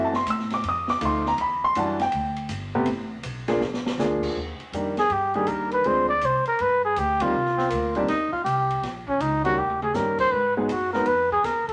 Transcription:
Already playing: upright bass F#2, grand piano E3 A3 C4 F#4
0.05 grand piano A5
0.13 grand piano C6, snare
0.26 upright bass A2, hi-hat pedal, ride
0.30 grand piano E6
0.39 snare
0.50 grand piano D6, snare, ride
0.64 upright bass F2, ride
0.69 grand piano D#6
0.88 grand piano D6, snare
1.01 upright bass D2, grand piano F3 A3 D#4 F4, hi-hat pedal, ride
1.05 grand piano C6
1.25 grand piano A#5, snare
1.38 upright bass E2, grand piano B5, ride
1.64 grand piano C6
1.75 upright bass F#2, grand piano E3 G3 D4 F#4 A5, hi-hat pedal, ride
2.00 grand piano G5, snare, ride
2.12 upright bass D2, ride
2.36 ride
2.49 upright bass G1, hi-hat pedal, ride
2.75 grand piano C3 A3 B3 G4
2.86 upright bass A1, ride
3.23 upright bass B1, hi-hat pedal, ride
3.48 grand piano F3 A#3 D4 G#4, snare, ride
3.61 upright bass A#1, snare
3.74 snare
3.86 snare
3.97 upright bass D2, grand piano F3 A#3 D4 G#4, snare, hi-hat pedal
4.23 kick, crash
4.35 upright bass D#2
4.60 muted upright bass stroke, ride
4.72 upright bass F2, grand piano D#3 G3 A#3 D4 G4, hi-hat pedal, ride
4.97 trumpet G#4, snare, ride
5.10 upright bass G2, trumpet G4, ride
5.34 grand piano D#3 G3 A#3 D4 G4, trumpet G#4, ride
5.47 upright bass D#2, trumpet A#4, hi-hat pedal, ride
5.71 trumpet B4, ride
5.84 upright bass D2, grand piano F3 G#3 C4 D4 G#4, trumpet C5, ride
6.09 trumpet D5
6.21 upright bass C2, trumpet C5, hi-hat pedal, ride
6.46 trumpet A#4, muted upright bass stroke, ride
6.59 upright bass G2, trumpet B4, ride
6.85 trumpet G#4
6.96 upright bass D2, trumpet G4, hi-hat pedal, ride
7.20 grand piano D#3 G3 A#3 C4 G4, trumpet F4, kick, ride
7.34 upright bass C2
7.45 snare
7.57 tenor saxophone C4, snare
7.70 upright bass D2, tenor saxophone A#3, hi-hat pedal, ride
7.95 grand piano D#3 G3 A#3 C4 G4, tenor saxophone D4, ride
8.08 upright bass D#2, tenor saxophone D#4, snare, ride
8.32 tenor saxophone F4, muted upright bass stroke, kick
8.44 upright bass C2, tenor saxophone G4, hi-hat pedal, ride
8.71 ride
8.82 upright bass A#1, snare, ride
9.07 trumpet C#4, kick
9.19 upright bass C#2, trumpet D#4, hi-hat pedal, ride
9.45 grand piano D#3 G3 A#3 C#4 G4, trumpet F#4, ride
9.57 upright bass D#2, trumpet G4, mid tom
9.70 mid tom
9.82 trumpet G#4, mid tom
9.94 upright bass G2, grand piano D#3 G3 A#3 C#4 G4, trumpet A#4, snare, hi-hat pedal
10.18 trumpet C5, kick, crash
10.32 upright bass G#2, trumpet B4
10.57 grand piano F#3 G#3 B3 D#4 G#4, trumpet D#4
10.69 upright bass F#2, trumpet F#4, hi-hat pedal, ride
10.93 grand piano F#3 G#3 B3 D#4 B4, trumpet A#4, snare
11.06 upright bass F2, trumpet B4, ride
11.31 trumpet G#4, kick
11.43 upright bass D#2, trumpet A#4, snare, hi-hat pedal, ride
11.68 trumpet A4, muted upright bass stroke, kick, ride

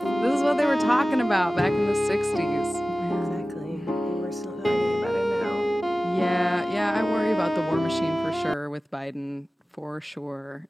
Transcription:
Already playing: felt piano F2 C3 G#3 C4 D#4 F4
0.02 felt piano G3 C4 D#4 G4, alto saxophone F4
0.09 felt piano G#3
0.62 alto saxophone D#4
0.79 felt piano G#3 C4 D#4 F4
1.20 alto saxophone F4
1.56 felt piano C#2 G#2 G#3 C#4 D#4 F4, alto saxophone G#4
2.33 felt piano G#3 C#4 D#4 F4, alto saxophone F4
2.74 alto saxophone F4
3.10 felt piano G#3 C#4 D#4 G4
3.87 felt piano G#3 C#4 D#4 F4
4.64 felt piano A#1 F2 G#3 A#3 C#4 F4, alto saxophone G#4
5.04 alto saxophone A#4
5.41 felt piano G#3 A#3 C#4 G#4, alto saxophone G#4
5.82 alto saxophone F4
6.18 felt piano G#3 A#3 C#4 F4, alto saxophone F4
6.79 alto saxophone D#4
6.95 felt piano G#3 A#3 C#4 F4
7.71 felt piano C2 G2 G3 C4 E4 G4
7.76 alto saxophone E4
8.33 alto saxophone F4
8.48 felt piano G3 C4 G4 E5

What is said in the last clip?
this is what they were talking about back in the 60s. Man. Exactly. And we're still talking about it now. Yeah, yeah, I worry about the war machine for sure with Biden, for sure.